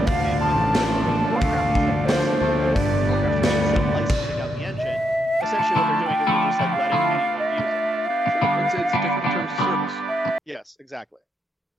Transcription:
0.06 0.54 D2 medium
0.06 1.07 D3 medium
0.06 2.73 A3 medium
0.06 2.72 D4 medium
0.06 2.73 F4 medium
0.06 2.72 D5 medium
0.06 0.40 F5 medium
0.06 kick medium
0.06 open hi-hat soft
0.40 2.07 F3 medium
0.40 1.04 A5 medium
0.55 1.03 A1 medium
0.75 1.41 A3 medium
0.75 snare loud
0.75 open hi-hat soft
1.06 1.23 A1 medium
1.06 1.74 D3 medium
1.06 1.38 A5 medium
1.36 2.07 F5 medium
1.41 1.88 D2 medium
1.41 2.41 A3 medium
1.41 kick loud
1.41 open hi-hat soft
1.75 2.76 D3 medium
1.75 kick medium
1.91 2.23 D2 medium
2.05 2.75 F3 medium
2.05 2.75 C5 medium
2.05 snare medium
2.05 open hi-hat soft
2.41 2.73 D2 medium
2.41 2.75 A3 medium
2.74 3.23 G1 medium
2.74 4.10 G2 medium
2.74 4.08 B3 medium
2.74 4.08 D4 medium
2.74 4.08 G4 medium
2.74 4.53 D5 medium
2.74 4.08 D5 medium
2.74 kick medium
2.74 open hi-hat soft
3.09 4.09 G3 medium
3.25 3.72 D2 medium
3.43 4.10 B3 medium
3.43 snare medium
3.43 open hi-hat soft
3.76 3.91 D2 medium
3.76 4.09 D3 medium
3.76 kick medium
4.09 kick loud
4.09 crash medium
4.78 5.43 E5 medium
5.41 8.08 A3 medium
5.41 8.07 D4 medium
5.41 8.07 F4 medium
5.41 10.38 D5 medium
5.41 6.08 A5 loud
5.59 muted clean electric guitar stroke soft
5.75 5.98 D3 medium
5.75 5.98 F3 medium
5.75 5.98 A3 medium
5.75 5.98 E4 medium
6.06 6.74 G5 medium
6.06 muted clean electric guitar stroke soft
6.27 6.49 D3 medium
6.27 6.49 F3 medium
6.27 6.49 A3 medium
6.27 6.48 E4 medium
6.59 6.74 D3 medium
6.59 6.74 F3 medium
6.59 6.75 A3 medium
6.59 6.75 E4 medium
6.73 7.38 F5 medium
6.73 muted clean electric guitar stroke soft
6.92 7.15 D3 medium
6.92 7.15 F3 medium
6.92 7.15 A3 medium
6.92 7.14 E4 medium
7.39 8.07 E5 medium
7.58 muted clean electric guitar stroke soft
8.06 10.38 B3 medium
8.06 9.42 F5 medium
8.10 10.38 D4 medium
8.10 10.38 G4 medium
8.26 muted clean electric guitar stroke soft
8.42 8.64 D3 medium
8.42 8.65 G3 medium
8.42 8.65 B3 medium
8.42 8.65 D4 medium
8.77 muted clean electric guitar stroke soft
8.93 9.16 D3 medium
8.93 9.15 G3 medium
8.93 9.15 B3 medium
8.93 9.15 D4 medium
9.24 9.41 D3 medium
9.24 9.41 G3 medium
9.24 9.41 B3 medium
9.24 9.42 D4 medium
9.42 muted clean electric guitar stroke soft
9.58 9.82 D3 medium
9.58 9.81 G3 medium
9.58 9.81 B3 medium
9.58 9.81 D4 medium
10.08 10.38 E5 medium
10.25 muted clean electric guitar stroke soft

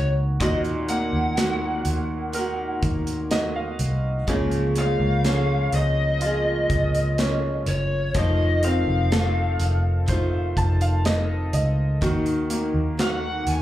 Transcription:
0.00 0.37 C#2 medium
0.00 0.37 D#3 medium
0.00 0.39 D#3 medium
0.00 0.41 A#3 medium
0.00 0.40 D#4 medium
0.00 0.41 F#4 medium
0.00 1.34 F#4 medium
0.00 0.37 A#4 medium
0.40 1.09 D#2 medium
0.40 4.24 A#2 medium
0.40 1.36 D#3 medium
0.40 1.37 A#3 medium
0.40 1.38 D#4 medium
0.40 1.38 F#4 medium
0.40 0.54 D#5 medium
0.40 kick loud
0.40 closed hi-hat medium
0.64 closed hi-hat soft
0.88 2.79 A#3 soft
0.88 2.79 F#5 medium
0.88 closed hi-hat medium
1.13 1.82 D#2 medium
1.37 2.31 D#3 medium
1.37 2.35 A#3 medium
1.37 2.35 D#4 medium
1.37 3.27 F#4 medium
1.37 2.35 F#4 medium
1.37 snare loud
1.37 closed hi-hat medium
1.85 2.79 D#2 medium
1.85 closed hi-hat medium
2.32 4.27 D#3 medium
2.32 4.28 A#3 medium
2.32 4.24 A#4 medium
2.32 closed hi-hat medium
2.37 4.28 D#4 medium
2.37 4.28 F#4 medium
2.83 3.76 D#2 medium
2.83 kick medium
2.83 closed hi-hat medium
3.07 closed hi-hat medium
3.31 4.25 F#4 soft
3.31 3.54 D#5 medium
3.31 snare medium
3.31 closed hi-hat medium
3.56 4.24 F5 medium
3.79 4.24 C2 medium
3.79 closed hi-hat medium
4.27 4.96 C#2 loud
4.27 5.24 C#3 medium
4.27 8.11 C#3 medium
4.27 5.24 F3 medium
4.27 5.24 A#3 medium
4.27 5.26 F4 loud
4.27 5.25 G#4 medium
4.27 kick medium
4.27 closed hi-hat medium
4.51 closed hi-hat soft
4.76 6.66 G#3 soft
4.76 5.75 F5 loud
4.76 closed hi-hat medium
5.00 5.69 C#2 medium
5.24 6.19 F3 medium
5.24 6.21 A#3 medium
5.24 7.15 C#4 medium
5.24 6.24 F4 medium
5.24 6.23 G#4 medium
5.24 snare medium
5.24 closed hi-hat medium
5.72 6.66 C#2 medium
5.72 7.73 D#5 medium
5.72 closed hi-hat medium
6.20 8.15 F3 medium
6.20 8.15 A#3 medium
6.20 8.11 F4 soft
6.20 closed hi-hat medium
6.24 8.15 F4 medium
6.24 8.16 G#4 medium
6.70 7.63 C#2 medium
6.70 kick medium
6.70 closed hi-hat medium
6.95 closed hi-hat medium
7.18 8.12 C#4 soft
7.18 snare loud
7.18 closed hi-hat medium
7.66 8.11 F#1 medium
7.66 8.13 C#5 medium
7.66 closed hi-hat medium
8.14 8.83 F1 medium
8.14 9.11 F2 medium
8.14 9.12 C3 medium
8.14 9.10 D#3 medium
8.14 11.98 F3 medium
8.14 9.10 A3 medium
8.14 9.12 D#4 medium
8.14 9.12 F4 medium
8.14 8.64 D#5 medium
8.14 kick loud
8.14 closed hi-hat medium
8.63 10.53 C4 soft
8.63 10.54 F5 medium
8.63 closed hi-hat medium
8.88 9.56 F1 medium
9.11 10.06 D#3 medium
9.11 10.07 A3 medium
9.11 10.10 D#4 medium
9.11 10.09 F4 medium
9.11 11.01 A4 soft
9.11 snare loud
9.11 closed hi-hat medium
9.60 10.53 F1 medium
9.60 closed hi-hat medium
10.06 12.01 D#3 medium
10.06 12.01 A3 medium
10.06 11.98 C5 soft
10.06 kick medium
10.06 closed hi-hat medium
10.11 12.02 D#4 medium
10.11 12.03 F4 medium
10.57 11.50 F1 medium
10.57 10.80 A5 medium
10.57 kick medium
10.57 closed hi-hat medium
10.81 11.04 F5 medium
10.81 closed hi-hat medium
11.05 12.00 A4 soft
11.05 11.50 D#5 medium
11.05 snare medium
11.05 closed hi-hat medium
11.53 11.98 C#2 medium
11.53 11.99 D#5 medium
11.53 closed hi-hat medium
12.01 12.71 D#2 medium
12.01 12.96 D#3 medium
12.01 13.62 D#3 medium
12.01 12.98 A#3 medium
12.01 12.98 D#4 medium
12.01 12.99 F#4 medium
12.01 kick medium
12.01 closed hi-hat medium
12.26 closed hi-hat soft
12.50 13.62 A#3 soft
12.50 closed hi-hat medium
12.74 13.43 D#2 medium
12.97 13.62 D#3 medium
12.97 13.62 A#3 soft
12.97 13.62 D#4 medium
12.97 13.62 F#4 soft
12.97 13.62 F#4 medium
12.97 13.50 F#5 medium
12.97 snare medium
12.97 closed hi-hat medium
13.47 13.62 D#2 medium
13.47 13.62 G#5 medium
13.47 closed hi-hat medium

